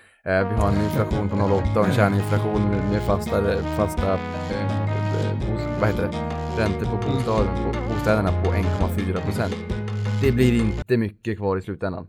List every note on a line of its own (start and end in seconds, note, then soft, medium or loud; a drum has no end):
0.40 0.73 A#3 medium
0.57 1.07 D#2 medium
0.57 0.87 D#3 medium
0.57 0.87 D#4 medium
0.57 0.87 D#5 medium
0.57 high conga soft
0.57 long guiro medium
0.75 1.09 D#4 medium
0.75 high conga soft
0.93 1.08 F#3 medium
0.93 1.08 F#4 medium
0.93 1.09 A#4 medium
0.93 high conga medium
0.93 short guiro medium
0.93 claves medium
1.11 1.61 F2 medium
1.11 1.41 G#3 medium
1.11 1.20 C#4 medium
1.11 1.41 G#4 medium
1.11 1.41 B4 medium
1.11 high conga medium
1.11 short guiro medium
1.29 1.80 C#4 medium
1.29 high conga soft
1.29 long guiro medium
1.47 1.76 D#3 medium
1.47 1.76 D#4 medium
1.47 1.77 D#5 medium
1.47 high conga soft
1.64 2.48 G#2 medium
1.64 high conga medium
1.64 short guiro medium
1.64 claves medium
1.83 2.12 D#3 medium
1.83 2.17 B3 medium
1.83 2.13 D#4 medium
1.83 2.13 D#5 medium
1.83 high conga medium
1.83 short guiro medium
2.01 high conga soft
2.01 long guiro medium
2.01 claves medium
2.19 2.48 D#3 medium
2.19 3.23 G#3 medium
2.19 2.48 D#4 medium
2.19 2.48 D#5 medium
2.19 high conga soft
2.36 high conga medium
2.36 short guiro medium
2.54 3.04 A#1 medium
2.54 2.69 F3 medium
2.54 2.69 F4 medium
2.54 2.70 G#4 medium
2.54 short guiro medium
2.72 2.88 D3 medium
2.72 2.87 D4 medium
2.72 2.88 D5 medium
2.72 high conga soft
2.72 long guiro medium
2.72 claves medium
2.90 3.20 F3 medium
2.90 3.20 F4 medium
2.90 3.20 G#4 medium
2.90 high conga soft
3.08 3.92 D#2 medium
3.08 high conga medium
3.08 short guiro medium
3.26 3.41 D#3 medium
3.26 3.60 A#3 medium
3.26 3.41 D#4 medium
3.26 3.41 D#5 medium
3.26 high conga medium
3.26 short guiro medium
3.26 claves medium
3.44 3.74 D#3 medium
3.44 3.74 D#4 medium
3.44 3.74 D#5 medium
3.44 high conga soft
3.44 long guiro medium
3.62 3.95 D#4 medium
3.62 high conga soft
3.80 3.95 F#3 medium
3.80 3.95 F#4 medium
3.80 3.95 A#4 medium
3.80 high conga medium
3.80 short guiro medium
3.80 claves medium
3.97 4.47 F2 medium
3.97 4.27 G#3 medium
3.97 4.53 B3 loud
3.97 4.28 G#4 medium
3.97 4.28 B4 medium
3.97 high conga loud
3.97 short guiro medium
4.16 high conga soft
4.16 long guiro medium
4.33 4.63 D#3 medium
4.33 4.63 D#4 medium
4.33 4.63 D#5 medium
4.33 high conga soft
4.51 5.35 G#2 medium
4.51 4.87 C#4 medium
4.51 high conga medium
4.51 short guiro medium
4.51 claves medium
4.69 4.99 D#3 medium
4.69 4.99 D#4 medium
4.69 4.99 D#5 medium
4.69 high conga medium
4.69 short guiro medium
4.87 5.21 D#4 loud
4.87 high conga soft
4.87 long guiro medium
4.87 claves medium
5.05 5.35 D#3 medium
5.05 5.35 D#4 medium
5.05 5.35 D#5 medium
5.05 high conga soft
5.22 5.31 D#4 medium
5.22 high conga medium
5.22 short guiro medium
5.40 5.90 A#1 medium
5.40 5.56 F3 medium
5.40 6.08 D4 medium
5.40 5.56 F4 medium
5.40 5.56 G#4 medium
5.40 high conga soft
5.40 short guiro medium
5.58 5.73 D3 medium
5.58 5.74 D4 medium
5.58 5.74 D5 medium
5.58 high conga soft
5.58 long guiro medium
5.58 claves medium
5.76 6.06 F3 medium
5.76 6.06 F4 medium
5.76 6.06 G#4 medium
5.76 high conga soft
5.94 6.78 D#2 medium
5.94 high conga medium
5.94 short guiro medium
6.12 6.27 D#3 medium
6.12 6.80 A#3 medium
6.12 6.27 D#4 medium
6.12 6.28 D#5 medium
6.12 high conga medium
6.12 short guiro medium
6.12 claves medium
6.30 6.45 D#3 medium
6.30 6.46 D#4 medium
6.30 6.46 D#5 medium
6.30 high bongo medium
6.30 high conga soft
6.30 high timbale medium
6.30 long guiro medium
6.48 6.78 F#3 medium
6.48 6.78 F#4 medium
6.48 6.78 A#4 medium
6.48 high bongo soft
6.48 high conga soft
6.66 high bongo medium
6.66 high conga medium
6.66 high timbale medium
6.66 low timbale medium
6.66 short guiro medium
6.66 claves medium
6.84 7.34 A#1 medium
6.84 7.14 F#3 medium
6.84 7.34 A#3 medium
6.84 7.14 F#4 medium
6.84 7.14 A#4 medium
6.84 high bongo soft
6.84 high conga medium
6.84 short guiro medium
7.02 high bongo medium
7.02 high conga soft
7.02 high timbale medium
7.02 long guiro medium
7.20 7.49 F#3 medium
7.20 7.49 F#4 medium
7.20 7.49 A#4 medium
7.20 high conga soft
7.20 high timbale medium
7.37 8.21 A#1 medium
7.37 7.71 C#4 medium
7.37 high bongo soft
7.37 low bongo medium
7.37 high conga medium
7.37 high timbale medium
7.37 low timbale medium
7.37 short guiro medium
7.37 claves medium
7.55 7.85 F3 medium
7.55 7.85 F4 medium
7.55 7.85 G#4 medium
7.55 high bongo soft
7.55 high conga medium
7.55 short guiro medium
7.73 7.82 D4 loud
7.73 high bongo medium
7.73 high conga soft
7.73 high timbale medium
7.73 long guiro medium
7.73 claves medium
7.81 7.90 B3 medium
7.88 8.21 D3 medium
7.88 8.09 D4 loud
7.88 8.21 D4 medium
7.88 8.21 D5 medium
7.88 high bongo soft
7.88 high conga soft
8.09 8.29 A#3 medium
8.09 high bongo medium
8.09 high conga medium
8.09 high timbale medium
8.09 low timbale medium
8.09 short guiro medium
8.27 8.77 F2 loud
8.27 8.56 F3 medium
8.27 8.47 G#3 medium
8.27 8.56 F4 medium
8.27 8.57 G#4 medium
8.27 high bongo soft
8.27 high timbale medium
8.27 short guiro medium
8.45 8.63 A#3 medium
8.45 high bongo medium
8.45 high conga soft
8.45 high timbale medium
8.45 long guiro medium
8.45 claves medium
8.63 8.78 D3 medium
8.63 8.96 G#3 medium
8.63 8.78 D4 medium
8.63 8.78 D5 medium
8.63 high conga soft
8.63 high timbale medium
8.80 9.64 F2 medium
8.80 9.10 F3 medium
8.80 9.10 F4 medium
8.80 9.11 G#4 medium
8.80 high bongo soft
8.80 low bongo medium
8.80 high conga medium
8.80 high timbale medium
8.80 low timbale medium
8.80 short guiro medium
8.98 high bongo soft
8.98 high conga medium
8.98 high timbale medium
8.98 short guiro medium
8.98 claves medium
9.16 9.31 D#3 medium
9.16 9.31 D#4 medium
9.16 9.32 D#5 medium
9.16 high bongo medium
9.16 high timbale medium
9.16 long guiro medium
9.34 9.64 G#3 medium
9.34 9.64 G#4 medium
9.34 9.64 B4 medium
9.34 high bongo soft
9.34 high conga soft
9.52 high bongo medium
9.52 high conga medium
9.52 high timbale medium
9.52 low timbale medium
9.52 short guiro medium
9.52 claves medium
9.70 10.20 G#2 medium
9.70 9.99 G#3 medium
9.70 10.00 G#4 medium
9.70 10.00 B4 medium
9.70 high bongo soft
9.70 high conga medium
9.70 short guiro medium
9.88 high bongo medium
9.88 high conga soft
9.88 high timbale medium
9.88 long guiro medium
10.05 10.35 G#3 medium
10.05 10.35 G#4 medium
10.05 10.35 B4 medium
10.05 high conga soft
10.05 high timbale medium
10.23 10.82 A#1 medium
10.23 high bongo soft
10.23 low bongo medium
10.23 high conga medium
10.23 high timbale medium
10.23 low timbale medium
10.23 short guiro medium
10.23 claves medium
10.41 10.71 F3 medium
10.41 10.71 F4 medium
10.41 10.71 G#4 medium
10.41 high bongo soft
10.41 high conga medium
10.41 short guiro medium
10.59 high bongo medium
10.59 high conga soft
10.59 high timbale medium
10.59 long guiro medium
10.59 claves medium
10.77 10.82 D3 medium
10.77 10.82 D4 medium
10.77 10.82 D5 medium
10.77 high bongo soft
10.77 high conga soft